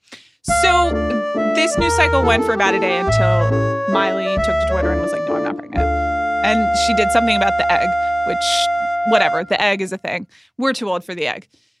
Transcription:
0.48 D2 F5
0.84 D5
0.91 A3 D4 F4 A4 D5
1.34 A3 D4 F4 A4 E5
1.71 D5
1.77 E2 A#4
2.21 A#3 E4 G4 A4 A#4
2.31 G4
2.37 A4
2.55 G4
2.64 A#3 E4 G4 A4 A#4
2.88 G4
3.07 A1 E5
3.39 C#5
3.50 C#4 E4 G4 A4 C#5
3.92 C#4 E4 G4 A4 E5
4.25 D5
4.37 D2 E5
4.70 C#5
4.81 D4 E4 F4 A4 D5
5.28 D4 E4 F4 A4
5.74 D2 D4 F5
5.78 F4 A4

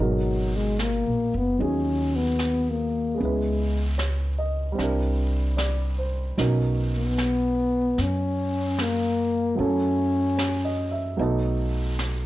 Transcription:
0.00 G#1 B2 F#3 G#3 D#4 F#4 A#4
0.56 G#3
0.79 A#3, snare, hi-hat pedal
1.06 A#1
1.34 F#1 B3
1.58 D#2 F#3 C#4 D#4 G#4, brush sweep
2.16 B3
2.39 snare, hi-hat pedal
2.70 A#3
3.14 G#3 B3
3.19 C#2 G#3 C#4 E4, brush sweep
3.25 B4
3.98 C#5, snare, hi-hat pedal
4.39 D#5
4.72 G3 C4
4.78 C2 D4 E4, brush sweep, snare
4.84 A#4
5.57 D5, snare, hi-hat pedal
5.98 C5
6.37 B1 B2 F#3 C#4 D#4 A#4, brush sweep, snare
6.98 B3
7.18 snare, hi-hat pedal
7.98 F#2 C#4, brush sweep, snare
8.79 A#3, snare, hi-hat pedal
9.55 F#2 F#3 A3 C#4 E4, brush sweep
9.60 C#4 A4
10.37 C#5, snare, hi-hat pedal
10.65 D#5
10.91 E5
11.17 B1 F#3 A3 B3 D#4, brush sweep
11.22 A4
11.99 snare, hi-hat pedal

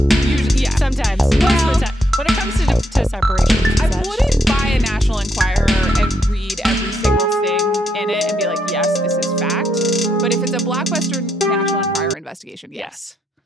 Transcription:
Already playing: C#2
0.10 kick, snare, closed hi-hat
0.23 closed hi-hat
0.38 closed hi-hat
0.50 F#1, kick, closed hi-hat
0.58 closed hi-hat
0.65 closed hi-hat
0.71 closed hi-hat
0.77 kick, closed hi-hat
0.92 closed hi-hat
1.04 kick, closed hi-hat
1.20 C#2, closed hi-hat
1.32 kick, snare, closed hi-hat
1.41 snare
1.47 snare, closed hi-hat, high woodblock
1.59 closed hi-hat
1.74 F#1, kick, closed hi-hat
1.86 closed hi-hat
2.01 kick, closed hi-hat
2.13 closed hi-hat, high woodblock
2.29 kick, snare, high woodblock
2.35 closed hi-hat
2.41 closed hi-hat
2.56 kick, closed hi-hat
2.59 closed hi-hat
2.62 closed hi-hat
2.65 closed hi-hat
2.68 A#1, closed hi-hat
2.72 closed hi-hat
2.76 closed hi-hat
2.79 closed hi-hat
2.83 closed hi-hat
2.95 G#1, kick, closed hi-hat
3.22 kick, high woodblock
3.25 high woodblock
3.28 high woodblock
3.30 high woodblock
3.35 D#1, closed hi-hat, high woodblock
3.41 closed hi-hat
3.46 kick, closed hi-hat
3.50 snare, closed hi-hat
3.59 closed hi-hat
3.65 closed hi-hat, high woodblock
3.77 kick, closed hi-hat
3.92 G#1, closed hi-hat
4.04 closed hi-hat
4.20 D#1, kick, closed hi-hat
4.23 closed hi-hat
4.28 closed hi-hat
4.32 closed hi-hat
4.37 closed hi-hat
4.41 closed hi-hat
4.47 kick, snare, closed hi-hat
4.50 closed hi-hat
4.59 closed hi-hat
4.74 kick
4.80 closed hi-hat
4.86 G#1, closed hi-hat
5.01 kick, closed hi-hat
5.13 closed hi-hat
5.17 closed hi-hat
5.21 closed hi-hat
5.25 closed hi-hat
5.29 closed hi-hat
5.32 closed hi-hat
5.35 closed hi-hat
5.38 kick, closed hi-hat
5.41 closed hi-hat, high woodblock
5.56 D#1, closed hi-hat
5.68 kick, snare, closed hi-hat
5.83 closed hi-hat, high woodblock
5.89 high woodblock
5.95 kick, closed hi-hat, high woodblock
6.03 high woodblock
6.10 G#1, closed hi-hat
6.22 kick, closed hi-hat
6.50 closed hi-hat
6.58 closed hi-hat
6.65 kick, snare, high woodblock
6.68 snare
6.71 snare
6.74 snare, closed hi-hat
6.92 closed hi-hat
6.94 closed hi-hat
6.98 closed hi-hat
7.00 closed hi-hat
7.02 C2 G#4, closed hi-hat
7.04 closed hi-hat
7.20 closed hi-hat
7.31 F3, closed hi-hat
7.37 C4
7.43 G#3, closed hi-hat
7.51 C5
7.59 closed hi-hat
7.74 closed hi-hat
7.86 closed hi-hat
8.09 G#4
8.13 D#5
8.21 closed hi-hat
8.29 closed hi-hat
8.40 D5, closed hi-hat
8.56 closed hi-hat
8.68 closed hi-hat
8.83 closed hi-hat
8.95 C5, closed hi-hat
9.11 closed hi-hat
9.23 closed hi-hat
9.38 closed hi-hat
9.50 A#4, closed hi-hat
9.65 closed hi-hat
9.77 closed hi-hat
9.81 closed hi-hat
9.85 closed hi-hat
9.89 closed hi-hat
9.92 closed hi-hat
9.95 closed hi-hat
9.98 closed hi-hat
10.01 G#4, closed hi-hat
10.04 closed hi-hat
10.20 closed hi-hat
10.32 closed hi-hat
10.47 closed hi-hat
10.59 closed hi-hat
10.74 closed hi-hat
10.86 closed hi-hat
10.95 closed hi-hat
11.01 closed hi-hat
11.04 closed hi-hat
11.13 closed hi-hat
11.29 closed hi-hat
11.41 G4, closed hi-hat
11.68 G2, closed hi-hat
11.78 D#3
11.83 closed hi-hat
11.95 G3, closed hi-hat
12.10 A#3, closed hi-hat

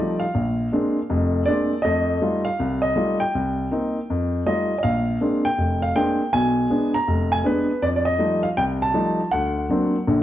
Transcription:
Already playing: D5
0.00 F3 G3 A3 D#4
0.20 F5
0.35 A#1
0.72 G#3 A#3 C4 D4
1.10 F1 F2
1.45 G#3 A#3 C4 D4 D5
1.82 F2 A3 D#5
2.22 G3 A3 D#4 F4
2.45 F5
2.60 C2
2.82 D#5
2.96 G3 A3 D#4 F4
3.20 G5
3.35 C2
3.71 A#3 C4 D#4
4.10 F2
4.46 G3 A3 D#4 F4 D#5
4.79 D#5
4.83 A#1 F5
5.21 G#3 A#3 C4 D4
5.45 G5
5.58 F1
5.82 F5
5.95 G#3 A#3 C4 D4 G5
6.33 B1 B2 G#5
6.70 G#3 B3 D4
6.94 A#5
7.08 F1
7.32 G#5
7.44 G#3 B3 D4 B4
7.82 F2 D5
7.96 D5
8.05 D#5
8.19 F3 G3 A3 D#4
8.43 F5
8.57 C2 G5
8.82 A5
8.94 F3 G3 A3 D#4
9.31 D2 F#5
9.69 F#3 A#3 C4 D4
10.07 A#1 D3

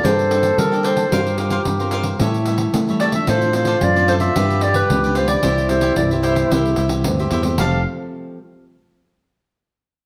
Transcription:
Already playing: A#3 D4 A4
0.03 G2 G3 A4 A#4 C5 D5 G5 A5, pandeiro
0.19 pandeiro
0.30 A#3 D4 A4 D5 G5 A5, pandeiro
0.43 pandeiro
0.57 D3 G3 A#4, pandeiro
0.71 A#3 D4 A4 D5 G5 A5, pandeiro
0.83 A#4 C5 D5 G5 A5, pandeiro
0.96 D5 G5 A5, pandeiro
1.11 G2 G3 C4 F4 G4 A#4 C5 F5, pandeiro
1.26 pandeiro
1.37 C4 F4 A#4 C5 F5, pandeiro
1.50 F4 A#4 C5 F5, pandeiro
1.65 G2 G3, pandeiro
1.79 C4 F4 A#4 C5 F5, pandeiro
1.91 F4 A#4 C5 F5, pandeiro
2.03 A#4 C5 F5, pandeiro
2.19 A2 G3 C#4 E4 G4 A4 C#5 E5, pandeiro
2.34 pandeiro
2.45 G3 C#4 E4 G4 A4 C#5 E5, pandeiro
2.58 pandeiro
2.73 E3 A3, pandeiro
2.87 G3 C#4 E4 A4 C#5 E5, pandeiro
3.00 G4 A4 C#5 D5 E5, pandeiro
3.12 F3 C4 D4 A4 C#5 E5, pandeiro
3.27 A2 F4 A4 C5 D5, pandeiro
3.41 F3 C4 D4, pandeiro
3.53 F3 C4 D4 F4 A4 C5 D5, pandeiro
3.65 F4 A4 C5 D5, pandeiro
3.81 F#2 A2 D5, pandeiro
3.96 F3 C4 D4 A4 C5 D5, pandeiro
4.08 F4 A4 C5 D5, pandeiro
4.20 A4 C5 D5 E5, pandeiro
4.36 G2 F3 B3 D4 F4 G4 B4 D5, pandeiro
4.50 pandeiro
4.61 F4 G4 B4 D5, pandeiro
4.74 B4, pandeiro
4.90 C#2 F3 B3 D4, pandeiro
5.04 F3 B3 D4 G4 B4 D5, pandeiro
5.15 F3 D4 F4 G4 B4 C5 D5, pandeiro
5.28 G4 B4 D5, pandeiro
5.42 C2 C3 C4 E4 G4 C5 E5, pandeiro
5.58 pandeiro
5.69 C4 E4 G4 C5 E5, pandeiro
5.81 E4 G4 C5 E5, pandeiro
5.96 C2 G2 D5, pandeiro
6.11 C4 E4 G4 C5 E5, pandeiro
6.23 E4 G4 C5 E5, pandeiro
6.35 G4 C5 E5, pandeiro
6.51 C2 C3 C4 E4 G4 C5 E5, pandeiro
6.66 pandeiro
6.76 C2 C4 E4 G4 C5 E5, pandeiro
6.89 pandeiro
7.04 D2 G2 C4, pandeiro
7.19 C4 E4 G4 C5 E5, pandeiro
7.31 E2 E4 G4 C5 E5, pandeiro
7.43 A3 C4 G4 C5 E5, pandeiro
7.58 F1 F3 A3 C4 G4 A4 F5 A5, pandeiro

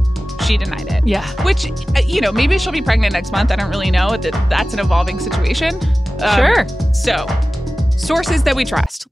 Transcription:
Already playing: F#4 C#5 C#6
0.05 shaker
0.16 F#1, closed hi-hat, low bongo, low conga
0.29 closed hi-hat, shaker
0.41 kick, clap, low bongo, shaker
0.54 F#1
0.65 F#1, closed hi-hat
0.78 low bongo, shaker
0.90 kick, shaker
1.03 low bongo
1.14 F#1, closed hi-hat
1.28 shaker
1.39 kick, clap, low bongo, shaker
1.52 closed hi-hat, shaker
1.63 E1, closed hi-hat, low bongo
1.77 shaker
1.88 kick, low bongo, shaker
2.01 shaker
2.13 F#1, closed hi-hat, low bongo, low conga
2.26 A5, closed hi-hat, shaker
2.37 kick, clap, shaker
2.50 F#1 F#4, low bongo
2.62 F#1, closed hi-hat
2.75 low bongo, shaker
2.86 kick, shaker
3.11 F#1, closed hi-hat, low bongo
3.24 shaker
3.36 kick, clap, low bongo, shaker
3.49 closed hi-hat, shaker
3.60 E1, closed hi-hat
3.73 low bongo, shaker
3.85 kick, shaker
3.98 low bongo, shaker
4.09 F#1, closed hi-hat, low conga
4.23 closed hi-hat, shaker
4.34 kick, clap, low bongo, shaker
4.47 F#1
4.59 F#1 F#4, closed hi-hat, low bongo
4.72 F#4, shaker
4.83 F#4, kick, shaker
4.96 low bongo
5.08 F#1, closed hi-hat
5.21 low bongo, shaker
5.32 kick, clap, shaker
5.46 closed hi-hat, shaker
5.57 E1, closed hi-hat, low bongo
5.70 shaker
5.81 kick, low bongo, shaker
5.95 shaker
6.06 F#1, closed hi-hat, low conga
6.19 E5, closed hi-hat, low bongo, shaker
6.31 kick, clap, shaker
6.44 F#1, low bongo
6.55 F#1, closed hi-hat
6.69 shaker
6.80 kick, low bongo, shaker
7.04 F#1, closed hi-hat, low bongo
7.18 shaker
7.29 kick, clap, shaker
7.42 closed hi-hat, low bongo, shaker
7.54 E1, closed hi-hat
7.67 low bongo, shaker
7.78 kick, shaker
7.91 shaker
8.03 F#1, closed hi-hat, low bongo, low conga
8.16 closed hi-hat, shaker
8.27 kick, clap, low bongo, shaker
8.41 F#1
8.52 F#1, closed hi-hat
8.65 low bongo, shaker
8.77 kick, shaker

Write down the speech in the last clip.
she denied it. Yeah. Which uh, you know, maybe she'll be pregnant next month. I don't really know. That that's an evolving situation. Um, sure. So sources that we trust.